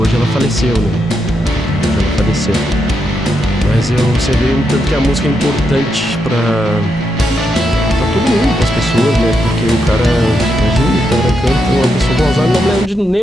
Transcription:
<<
  \new Staff \with { instrumentName = "Lead electric guitar" } { \time 4/4 \key a \major \tempo 4 = 168 << { r1 | r1 | r1 | r1 |
r1 | cis''8 d''8 e''4 a''4 gis''16. e''32 fis''8 | e''8 e''2 r4. | d''4 e''4 a''4 gis''4 |
fis''4 r8 e''8 fis''4. r8 | } \\ { r1 | r1 | r1 | r1 |
r1 | cis'8 d'8 e'4 a'4 gis'8 fis'8 | e'8 e'2 r4. | d'4 e'4 a'4 gis'4 |
fis'4 r8 e'8 fis'4. r8 | } >> }
  \new Staff \with { instrumentName = "Distorted electric guitar" } { \time 4/4 \key a \major r1 | <d fis a d'>8 <d fis a d'>8 <d fis a d'>8 <d fis a d'>8 <d fis a d'>8 <d fis a d'>8 <d fis a d'>8 <d fis a d'>8 | <g, d g b d'>8 <g, d g b d'>8 <g, d g b d'>8 <g, d g b d'>8 <g, d g b d'>8 <g, d g b d'>8 <g, d g b d'>8 <d fis a d'>8 | <d fis a d'>8 <d fis a d'>8 <d fis a d'>8 <d fis a d'>8 <d fis a d'>8 <d fis a d'>8 <d fis a d'>8 <d fis a d'>8 |
<a, e a cis' e'>8 <a, e a cis' e'>8 <a, e a cis' e'>8 <a, e a cis' e'>8 <a, e a cis' e'>8 <a, e a cis' e'>8 <a, e a cis' e'>8 <a, e a cis' e'>8 | <a, e a cis' e'>4. <a, e a cis' e'>4. <a, e a cis' e'>4 | <a, e a cis' e'>4. <a, e a cis' e'>4. <a, e a cis' e'>8 <e gis b e'>8~ | <e gis b e'>4 <e gis b e'>4. <e gis b e'>4 r8 |
<b, fis b d' fis'>4. <b, fis b d' fis'>4. <b, fis b d' fis'>4 | }
  \new Staff \with { instrumentName = "Distorted electric guitar" } { \clef bass \time 4/4 \key a \major <a, e a>8 <a, e a>8 <a, e>8 <a, e a>8 <a, e>8 <a, e>8 <a, e>8 <a, e>8 | <d fis a>8 <d fis>8 <d fis>8 <d fis a>8 <d fis>8 <d fis>8 <d fis a>8 <d fis>8 | <g, d g>8 <g, d g>8 <g, d>8 <g, d g>8 <g, d>8 <g, d>8 <g, d>8 <d fis a>8 | <d fis a>8 <d fis>8 <d fis>8 <d fis a>8 <d fis>8 <d fis>8 <d fis a>8 <d fis>8 |
<a, e a>8 <a, e a>8 <a, e>8 <a, e a>8 <a, e>8 <a, e>8 <a, e>8 <a, e>8 | <a, e a cis' e'>1 | <a, e a cis' e'>2.~ <a, e a cis' e'>8 <e gis b e'>8~ | <e gis b e'>2.~ <e gis b e'>8 r8 |
<b, fis b d' fis'>1 | }
  \new Staff \with { instrumentName = "Overdriven electric guitar" } { \clef bass \time 4/4 \key a \major <a, e a>8 <a, e a>8 <a, e>8 <a, e a>8 <a, e>8 <a, e>8 <a, e>8 <a, e>8 | <d a d'>8 <d a>8 <d a>8 <d a d'>8 <d a>8 <d a>8 <d a d'>8 <d a>8 | <g, d g>8 <g, d g>8 <g, d>8 <g, d g>8 <g, d>8 <g, d>8 <g, d>8 <d a d'>8 | <d a d'>8 <d a>8 <d a>8 <d a d'>8 <d a>8 <d a>8 <d a d'>8 <d a>8 |
<a, e a>8 <a, e a>8 <a, e>8 <a, e a>8 <a, e>8 <a, e>8 <a, e>8 <a, e>8 | <a, e a>4. <a, e a>4. <a, e a>4 | <a, e a>4. <a, e a>4. <a, e a>8 <e, b, e>8~ | <e, b, e>4 <e, b, e>4. <e, b, e>4 r8 |
<b, fis b>4. <b, fis b>4. <b, fis b>4 | }
  \new Staff \with { instrumentName = "Picked electric bass" } { \clef bass \time 4/4 \key a \major a,,8 a,,8 a,,8 a,,8 a,,8 a,,8 a,,8 a,,8 | d,8 d,8 d,8 d,8 d,8 d,8 d,8 d,8 | g,,8 g,,8 g,,8 g,,8 g,,8 g,,8 g,,8 d,8 | d,8 d,8 d,8 d,8 d,8 d,8 d,8 d,8 |
r1 | a,,8 a,,8 e,8 a,,8 e,,4 a,,4 | a,,8 a,,8 a,4 a,,8 a,,8 d,8 e,,8 | e,,8 e,,8 b,,8 e,,8 b,,4 e,,4 |
b,,8 b,,8 b,4 b,,8 b,,8 e,8 b,,8 | }
  \new DrumStaff \with { instrumentName = "Drums" } \drummode { \time 4/4 <cymc bd>4 <cymc sn>8 bd8 <cymc bd>4 <cymc sn>8 bd8 | <cymc bd>4 <cymc sn>8 bd8 <cymc bd>4 <cymc sn>8 bd8 | <cymc bd>4 <cymc sn>8 bd8 <cymc bd>4 <cymc sn>8 bd8 | <cymc bd>4 <cymc sn>8 bd8 <cymc bd>4 <cymc sn>8 bd8 |
r4 r4 r4 r4 | <cymc bd>4 <hho sn>8 bd8 <hho bd>4 <hho sn>8 bd8 | <hho bd>4 <hho sn>8 bd8 <hho bd>4 <hho sn>8 bd8 | <hho bd>4 <hho sn>8 bd8 <hho bd>4 <hho sn>8 bd8 |
<hho bd>4 <hho sn>8 bd8 <hho bd>4 <hho sn>8 sn8 | }
>>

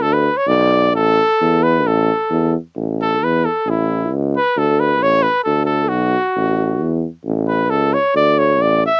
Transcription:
<<
  \new Staff \with { instrumentName = "Cornet" } { \time 2/4 \key a \major \tempo 4 = 133 a'16 b'8 cis''16 d''4 | a'4. b'8 | a'4. r8 | r8 a'8 b'8 a'8 |
e'4 r8 b'8 | a'8 b'8 cis''8 b'8 | a'8 a'8 fis'4~ | fis'4. r8 |
r8 b'8 a'8 cis''8 | d''8 cis''8 d''8 e''8 | }
  \new Staff \with { instrumentName = "Tuba" } { \clef bass \time 2/4 \key a \major d,4 b,,4 | a,,4 e,4 | a,,4 e,4 | a,,4 e,4 |
a,,4 cis,4 | d,4 a,,4 | d,4 b,,4 | a,,4 e,4 |
a,,4 cis,4 | d,4 a,,4 | }
>>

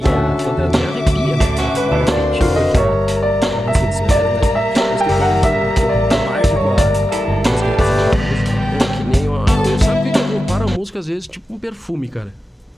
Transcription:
<<
  \new Staff \with { instrumentName = "String section" } { \time 4/4 \key a \mixolydian \tempo 4 = 89 <a' a''>4 <e'' d'''>2 <c'' c'''>4 | <bes bes''>1~ | <bes bes''>2. <a' a''>4 | r8 <g' g''>4 r8 <a' a''>8 <e' e''>4 r8 | }
  \new Staff \with { instrumentName = "Grand piano" } { \time 4/4 \key a \mixolydian a'4 r4. b'8 \tuplet 3/2 { d''4 ees''8 } | \tuplet 3/2 { cis''4 d''8~ d''8 e''4 d''4 e''8~ e''8 g''8 fis''8 } | \tuplet 3/2 { e''4 d''8 e''8 d''8 cis''8 } d''4 r4 | r1 | }
  \new Staff \with { instrumentName = "Tine electric piano" } { \time 4/4 \key a \mixolydian <d cis' fis' e''>2 r4 <d c' fis' ais' eis''>8 <d c' fis' ais' eis''>8 | <g g' bes' e''>2 r4 <g g' bes' e''>8 <g g' bes' e''>8 | <g g' bes' e''>2 r4 <a g' b' d''>8 <a g' b' d''>8 | <d g>2 <d g b>8 r4. | }
  \new Staff \with { instrumentName = "Clean electric guitar" } { \time 4/4 \key a \mixolydian r2 <a d'>16 <cis' fis'>8 <e' a'>8 r8. | r1 | r2 r8 <e' a'>8 <fis' b'>16 <d' g'>8. | r1 | }
  \new Staff \with { instrumentName = "Fingered electric bass" } { \clef bass \time 4/4 \key a \mixolydian d,8 r16 e,8 r16 d,16 d16 d,8 r16 d,16 d,8 eis,,8 | g,,4. fis,,4~ fis,,16 r8. fis,,8 | g,,8 r16 a,,8 r16 g,,16 g,16 g,,8 r16 g,,16 a,,8 g,,8 | a,,4. g,,4~ g,,16 r8. g,,8 | }
  \new DrumStaff \with { instrumentName = "Drums" } \drummode { \time 4/4 <hh bd>8 hh8 <hh sn>8 <hh bd>8 <hh bd>16 <hh sn>16 hh8 <hh sn>8 <hho bd>8 | <hh bd>8 hh8 <hh sn>8 <hh bd>8 <hh bd>8 <hh bd>8 <hh sn>8 hho8 | <hh bd>8 <hh bd>8 <hh sn>8 <hh bd>8 <hh bd>16 hh16 hh8 <hh sn>8 <hho bd>16 sn16 | <cymc bd>8 hh8 <hh sn>8 <hh bd>8 <hh bd>16 <hh sn>16 <hh bd>8 <hh sn>8 hh16 sn16 | }
>>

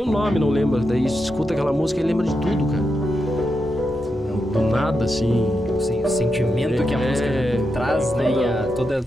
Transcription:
\new Staff \with { instrumentName = "Felt piano" } { \time 3/4 \key d \major \tempo 4 = 81 << { r2. | r4. a'8 b'4 | cis''2 d''4 | b'4. cis''8 d''4 | } \\ { \tuplet 3/2 { d,8 a,8 a8 fis'8 cis''8 fis'8 cis''8 fis'8 a8 } | \tuplet 3/2 { d,8 d8 g8 fis'8 b'8 fis'8~ fis'8 fis'8 g8 } | d,8 <fis' a'>8 <fis fis' a'>8 <fis' a'>8 <fis fis' a'>8 <fis' a'>8 | d,8 <fis' b'>8 <g fis' b'>8 <fis' b'>8 <g fis' b'>8 <fis' b'>8 | } >> }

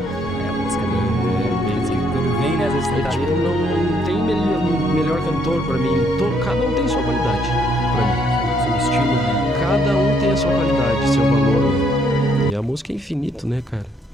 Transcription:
<<
  \new Staff \with { instrumentName = "Violin section" } { \time 3/4 \key cis \mixolydian \tempo 4 = 58 cis'''4 cis'''4 cis'''8 b''8 | ais''4 ais''8 cis'''8 cis'''4 | b''2.~ | b''4 ais''8 gis''8 b''4 | }
  \new Staff \with { instrumentName = "Violin section" } { \time 3/4 \key cis \mixolydian gis'4 fis'4 gis'4 | ais'8 gis'8 fis'4 r8 ais'8 | b'8 gis''4 fis''8 eis''4 | dis''4 cis''4 b'8 ais'8 | }
  \new Staff \with { instrumentName = "Viola section" } { \time 3/4 \key cis \mixolydian << { cis''8 b'8 ais'8 gis'4. | fis'4 ais'2~ | ais'4 b'8 cis''8 b'4 | ais'4 gis'4 gis'4 | } \\ { cis'4 cis'4 eis'4 | dis'2 cis'8 cis'8 | dis'4 eis'4 dis'4 | cis'2 b4 | } >> }
  \new Staff \with { instrumentName = "Cello section" } { \clef bass \time 3/4 \key cis \mixolydian eis,2. | fis,2. | b,2. | cis2. | }
  \new Staff \with { instrumentName = "Double bass section" } { \clef bass \time 3/4 \key cis \mixolydian eis,,2. | fis,,2. | b,,2. | cis,2. | }
>>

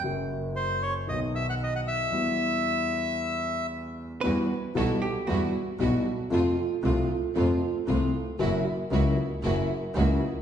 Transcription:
<<
  \new Staff \with { instrumentName = "Bandoneon" } { \time 4/4 \key e \minor \tempo 4 = 115 r4 c''8 cis''8 dis''8 e''16 fis''16 dis''16 fis''16 e''8~ | e''2. r4 | r1 | r1 |
r1 | }
  \new Staff \with { instrumentName = "Hollow-body jazz guitar" } { \time 4/4 \key e \minor r1 | r1 | b'4 a'8 g'8 fis'2 | r1 |
r1 | }
  \new Staff \with { instrumentName = "String section" } { \time 4/4 \key e \minor r1 | r1 | <g e' fis'>8 r8 <g e' fis'>8 r8 <g e' fis'>8 r8 <g e' fis'>8 r8 | <a c' f'>8 r8 <a c' f'>8 r8 <a c' f'>8 r8 <a c' f'>8 r8 |
<ais e' fis'>8 r8 <ais e' fis'>8 r8 <ais e' fis'>8 r8 <ais e' fis'>8 r8 | }
  \new Staff \with { instrumentName = "Grand piano" } { \clef bass \time 4/4 \key e \minor <fis, cis fis ais fis'>2 <b,, b, dis fis b fis'>2 | <e, e g b fis'>1 | <e, e g b fis'>8 r8 <b,, b, e g b fis'>8 r8 <e, e g b fis'>8 r8 <b,, b, e g b fis'>8 r8 | <f, c f a f'>8 r8 <c, c f a f'>8 r8 <f, c f a f'>8 r8 <c, c f a f'>8 r8 |
<fis, cis fis ais e'>8 r8 <cis, cis fis ais e'>8 r8 <fis, cis fis ais e'>8 r8 <cis, cis fis ais e'>8 r8 | }
  \new Staff \with { instrumentName = "Double bass" } { \clef bass \time 4/4 \key e \minor fis,,2 b,,2 | e,1 | e,8 r8 b,,8 r8 e,8 r8 b,,8 r8 | f,8 r8 c,8 r8 f,8 r8 c,8 r8 |
fis,,8 r8 cis,8 r8 fis,,8 r8 cis,8 r8 | }
>>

